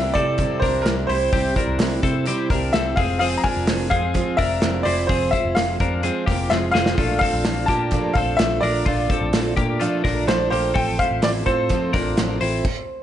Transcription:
Already playing: C2 C3 G3 C4 D4 E4 A#4 E5
0.14 C3 G3 C4 E4 A4 D5, kick, hi-hat pedal, open hi-hat
0.38 C3 G3 C4 E4, kick, clap, hi-hat pedal, open hi-hat
0.60 C2 D4 A#4 C5, kick, snare, hi-hat pedal, open hi-hat
0.64 G3 C4
0.82 C2 C3 A#4, hi-hat pedal, open hi-hat
0.86 G3 C4 E4, snare, clap
1.07 C2 C4 E4 C5, hi-hat pedal, open hi-hat
1.12 G3
1.33 C2 C3 G3 C4 E4 G4, kick, hi-hat pedal, open hi-hat
1.56 G3 C4 D4 E4 A#4, kick, hi-hat pedal, open hi-hat
1.68 C2
1.79 C2 C3 G3 C4 E4, snare, clap, hi-hat pedal, open hi-hat
2.03 C3 G3 C4 E4 A4, kick, hi-hat pedal, open hi-hat
2.26 C3 G3 C4 E4 G4, clap, hi-hat pedal, open hi-hat
2.50 C2 G3 C4 D4 E4 A#4, kick, snare, hi-hat pedal, open hi-hat
2.73 C2 C3 G3 C4 E4 A4 E5, snare, clap, hi-hat pedal, open hi-hat
2.96 F1 G#3 C4 F4 G#4 F5, kick, hi-hat pedal, open hi-hat
3.19 F3 G#3 C4 F4 G#4 F5, hi-hat pedal, open hi-hat
3.38 A#5
3.44 G#3 D4 F4 A#4 G#5, kick, hi-hat pedal, open hi-hat
3.57 F1
3.67 F1 F3 G#3 C4 F4, snare, clap, hi-hat pedal, open hi-hat
3.90 F2 G#3 C4 F4 G#4 F5, kick, hi-hat pedal, open hi-hat
4.14 F3 G#3 C4 F4, kick, clap, hi-hat pedal, open hi-hat
4.37 F1 G#3 C4 D4 F4 A#4 E5, kick, snare, hi-hat pedal, open hi-hat
4.62 F1 F3 G#3 C4 F4, snare, clap, hi-hat pedal, open hi-hat
4.83 F1 C4 E4 F4 C5 D5, hi-hat pedal, open hi-hat
4.88 G#3
5.07 F1 F3 G#3 C4 F4 G#4 C5, kick, hi-hat pedal, open hi-hat
5.31 G#3 C4 E4 F4 C5 E5, kick, hi-hat pedal, open hi-hat
5.45 F1
5.55 F1 F3 G#3 C4 F4 F5, snare, clap, hi-hat pedal, open hi-hat
5.80 F2 G#3 C4 D4 F4 A#4, kick, hi-hat pedal, open hi-hat
6.03 F3 G#3 C4 F4 G#4, clap, hi-hat pedal, open hi-hat
6.26 F1 G#3 A#3 C4 F4 G4, kick, snare, hi-hat pedal, open hi-hat
6.50 F1 F3 G#3 C4 F4 E5, snare, clap
6.71 F1 C4 F4 G#4 F5, snare
6.76 G#3 C4
6.86 snare
6.98 A#1 A#2 F3 A3 D4 F4, kick, hi-hat pedal, open hi-hat
7.19 C4 A4 F5, kick, hi-hat pedal, open hi-hat
7.23 A3 D4
7.34 A#1
7.44 F3 A3 D4 F4, snare, clap, hi-hat pedal, open hi-hat
7.66 A#2 A#3 F4 G4 A5, kick, hi-hat pedal, open hi-hat
7.71 A3 D4
7.91 A#2 F3 A3 D4 F4, kick, clap, hi-hat pedal, open hi-hat
8.14 A#1 C4 D4 F4 A4 F5, kick, hi-hat pedal, open hi-hat
8.19 A3
8.37 A#1 F3 A3 E5, snare, clap, hi-hat pedal, open hi-hat
8.42 D4 F4
8.61 A#1 D4 F4 A#4 D5, hi-hat pedal, open hi-hat
8.65 A3
8.86 A#1 A#2 F3 A3 D4 F4, kick, hi-hat pedal, open hi-hat
9.09 A3 C4 D4 F4 A4, kick, hi-hat pedal, open hi-hat
9.21 A#1
9.33 A#1 F3 A3 D4 F4, snare, clap, hi-hat pedal, open hi-hat
9.56 A#2 A3 A#3 D4 F4 G4, kick, hi-hat pedal, open hi-hat
9.80 A#2 F3 A3 D4 F4, clap, hi-hat pedal, open hi-hat
10.04 A#1 A3 D4 F4 A#4, kick, snare, hi-hat pedal, open hi-hat
10.26 A#1 F3 A3 D4 F4 A4 C5, snare, clap, hi-hat pedal, open hi-hat
10.50 A#1 A3 A#3 D4 F4 G4 C5, hi-hat pedal, open hi-hat
10.74 A1 A2 F3 A3 C4 F4 A4 G5, kick, hi-hat pedal, open hi-hat
10.98 A3 C4 E4 F4 C5 F5, kick, hi-hat pedal, open hi-hat
11.11 A1
11.22 A1 F3 A3 C4 F4 D5, snare, clap, hi-hat pedal, open hi-hat
11.46 A2 A3 C4 F4 A4 C5, kick, hi-hat pedal, open hi-hat
11.69 A2 F3 A3 C4 F4, kick, clap, hi-hat pedal, open hi-hat
11.93 A1 A3 C4 D4 F4 A#4, kick, snare, hi-hat pedal, open hi-hat
12.17 A1 F3 A3 C4 F4, snare, clap, hi-hat pedal, open hi-hat
12.41 A1 A3 C4 E4 F4 C5, hi-hat pedal, open hi-hat
12.65 kick, crash

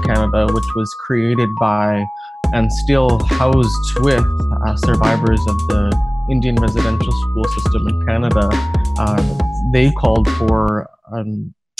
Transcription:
Already playing: C#6
0.05 B1, kick
0.15 B5, closed hi-hat
0.27 D#6
0.48 G#1 C#6, cross-stick, closed hi-hat
0.56 B1, closed hi-hat
0.63 closed hi-hat
0.70 D#6
1.35 C#6
1.57 A#5
2.01 G#5
2.44 G#1 G#5, kick, closed hi-hat
3.09 G#1 B5, kick, cross-stick, closed hi-hat
3.20 kick, closed hi-hat
3.31 D#2 C#6, snare, clap
3.53 G#1, kick
3.63 B5, closed hi-hat
3.74 D#6
3.96 C#6, cross-stick, closed hi-hat
4.03 closed hi-hat
4.11 closed hi-hat
4.18 D#2 D#6, kick, closed hi-hat
4.40 C#2
4.83 D#3 C#6, kick, cross-stick, closed hi-hat
4.94 kick, closed hi-hat
5.05 A#5, snare, clap
5.27 D#2, kick
5.37 B5, closed hi-hat
5.48 C#6, closed hi-hat
5.59 closed hi-hat
5.70 D#2 D#6, kick, cross-stick, closed hi-hat
5.92 E1 G#5, kick, closed hi-hat
6.25 G#1
6.41 E1
6.57 E1 B5, kick, cross-stick, closed hi-hat
6.68 B1, kick, closed hi-hat
6.79 C#6, snare, clap
6.90 E2
7.01 B1, kick
7.11 B5, closed hi-hat
7.22 D#6
7.44 G#1 C#6, cross-stick, closed hi-hat
7.51 B1, closed hi-hat
7.59 closed hi-hat
7.66 C#2 D#6, kick, closed hi-hat
7.88 E2
8.20 E3
8.31 C#2 C#6, kick, cross-stick, closed hi-hat
8.42 closed hi-hat
8.53 A#5, snare, clap
8.64 E2
8.74 C#2, kick
8.85 closed hi-hat
8.96 G#5, closed hi-hat
9.07 C#3, closed hi-hat
9.18 C#3, kick, cross-stick, snare, open hi-hat
9.40 G#1 G#5, kick
10.05 G#1 B5, kick
10.16 kick
10.26 D#2 C#6, snare, clap
10.48 G#1, kick
10.59 B5

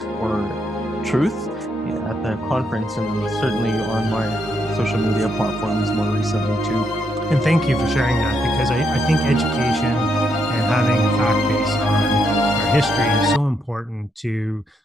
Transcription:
Already playing: F4
0.05 D#2 G#3 C5 G#5
0.29 C4
0.52 D#4
0.75 G#4
0.98 D#4
1.23 C4
1.45 D#2 G3 A#3 D#4 A#4
1.68 A#3
1.92 F2 D#4
2.15 G4
2.38 G2 D#4 A#4 A#5
2.60 A#3
2.82 G#1 G#2 D#4 G#4 C5 C6
3.25 G#5 G#6
3.67 G5 G6
4.08 G4 F5 F6
4.69 D#5 D#6
4.88 F5 F6
5.28 F4 D#5 D#6
5.68 F5 F6
6.06 D#5 D#6
6.44 C5 C6
7.22 C5 C6
7.60 C#2 C#4 C#5 C#6
7.79 G5 G6
7.97 A#5 A#6
8.36 G#5 G#6
8.74 D#2 A#3 D#4 G5 G6
9.34 F5 F6
9.54 G5 G6
9.74 F5 F6
9.94 G#1 G#2 C4 D#5 D#6
10.33 F5 F6
10.71 D#5 D#6
11.09 C5 C6
11.66 F5 F6
11.85 G#5 G#6
12.24 D4 A#4 F5 F6
12.84 G5 G6
13.02 G#5 G#6
13.23 A#5 A#6

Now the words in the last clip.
or truth at the conference and then certainly on my um, social media platforms more recently too. And thank you for sharing that because I, I think education and having a fact base on our history is so important to